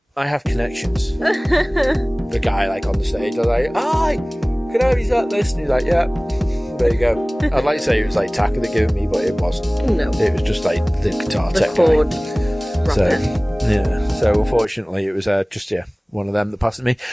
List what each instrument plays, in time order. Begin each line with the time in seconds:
0.45 analog synth bass F1, fm electric piano A#3 D#4 F4 G4, analog synth pad C5 D#5 G5 A#5, kick, closed hi-hat
0.84 analog synth bass A#1, closed hi-hat, high conga
0.96 kick, closed hi-hat
1.09 analog synth bass C2
1.19 fm electric piano A#3 D#4 F4 G4
1.34 closed hi-hat
1.45 kick, closed hi-hat
1.58 high conga
1.70 analog synth bass F1
1.83 closed hi-hat
1.94 fm electric piano A#3 D#4 F4 G4, kick, closed hi-hat
2.08 analog synth bass F1
2.19 high conga
2.33 analog synth bass A#1, closed hi-hat
2.43 analog synth bass F1, fm electric piano A#3 D#4 F4 G4, kick, closed hi-hat
2.83 analog synth bass A#1, closed hi-hat, high conga
2.94 kick, closed hi-hat
3.07 analog synth bass C2
3.18 fm electric piano A#3 D#4 F4 G4
3.32 closed hi-hat
3.43 kick, closed hi-hat
3.57 high conga
3.82 closed hi-hat
3.92 fm electric piano A#3 D#4 F4 G4, kick, closed hi-hat
4.07 analog synth bass F1
4.18 high conga
4.31 closed hi-hat
4.42 analog synth bass F1, fm electric piano A#3 D#4 F4 G4, kick, closed hi-hat
4.81 analog synth bass A#1, closed hi-hat, high conga
4.92 kick, closed hi-hat
5.06 analog synth bass C2
5.16 fm electric piano A#3 D#4 F4 G4
5.30 closed hi-hat
5.42 kick, closed hi-hat
5.55 high conga
5.67 analog synth bass F1
5.80 closed hi-hat
5.91 fm electric piano A#3 D#4 F4 G4, kick, closed hi-hat
6.05 analog synth bass F1
6.16 high conga
6.30 analog synth bass A#1, closed hi-hat
6.40 analog synth bass F1, fm electric piano A#3 D#4 F4 G4, kick, closed hi-hat
6.79 analog synth bass A#1, closed hi-hat, high conga
6.91 kick, closed hi-hat
7.04 analog synth bass C2
7.14 fm electric piano A#3 D#4 F4 G4
7.29 closed hi-hat
7.40 kick, closed hi-hat
7.53 high conga
7.78 closed hi-hat
7.89 fm electric piano A#3 D#4 F4 G4, kick, closed hi-hat
8.03 analog synth bass F1
8.14 high conga
8.28 closed hi-hat
8.38 analog synth bass A#1, fm electric piano A#3 C4 D#4 G#4, analog synth pad F5 G#5, kick, closed hi-hat
8.64 open hi-hat
8.77 analog synth bass D#2, closed hi-hat, high conga
8.89 kick, closed hi-hat
9.02 analog synth bass F2
9.12 fm electric piano A#3 C4 D#4 G#4, open hi-hat
9.27 closed hi-hat, low conga
9.38 kick, closed hi-hat
9.52 high conga
9.63 analog synth bass A#1, open hi-hat
9.77 closed hi-hat
9.87 fm electric piano A#3 C4 D#4 G#4, kick, closed hi-hat
10.01 analog synth bass A#1
10.12 open hi-hat, high conga, low conga
10.26 analog synth bass D#2, closed hi-hat
10.37 analog synth bass A#1, fm electric piano A#3 C4 D#4 G#4, kick, closed hi-hat
10.62 open hi-hat
10.76 analog synth bass D#2, closed hi-hat, high conga
10.87 kick, closed hi-hat
11.01 analog synth bass F2
11.11 fm electric piano A#3 C4 D#4 G#4, open hi-hat
11.26 closed hi-hat, low conga
11.37 kick, closed hi-hat
11.50 high conga
11.62 open hi-hat
11.75 closed hi-hat
11.86 fm electric piano A#3 C4 D#4 G#4, kick, closed hi-hat
12.00 analog synth bass A#1
12.11 open hi-hat, high conga, low conga
12.25 closed hi-hat
12.35 analog synth bass A#1, fm electric piano A#3 C4 D#4 G#4, analog synth pad G5, kick, closed hi-hat
12.61 open hi-hat
12.74 analog synth bass D#2, closed hi-hat, high conga
12.86 kick, closed hi-hat
12.99 analog synth bass F2
13.09 fm electric piano A#3 C4 D#4 G#4, open hi-hat
13.23 closed hi-hat, low conga
13.35 kick, closed hi-hat
13.49 high conga
13.60 analog synth bass A#1, open hi-hat
13.74 closed hi-hat
13.84 fm electric piano A#3 C4 D#4 G#4, kick, closed hi-hat
13.98 analog synth bass A#1
14.10 open hi-hat, high conga, low conga
14.23 analog synth bass D#2, closed hi-hat
14.33 analog synth bass A#1, fm electric piano A#3 C4 D#4 G#4, kick, closed hi-hat
14.59 open hi-hat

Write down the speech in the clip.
I have connections. the guy like on the stage, I was like, "Hi, can I have your set list?" And he's like, "Yeah." there you go. I'd like to say it was like Taka that gave it me, but it wasn't. No. It was just like the guitar the tech chord guy. So yeah. So unfortunately, it was uh, just yeah one of them that passed me.